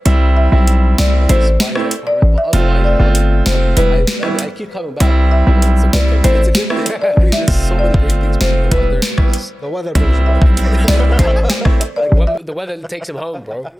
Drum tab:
HH |x---x---x---x---|x---x---x---x---|x---x---x---x---|x---x---x---x---|
SD |------o---or----|------o---or----|------o---or---o|------o---or----|
BD |----------------|----------------|----------------|o--o----o--o----|

HH |x---x---x---x---|
SD |------o---or----|
BD |o--o----o--o----|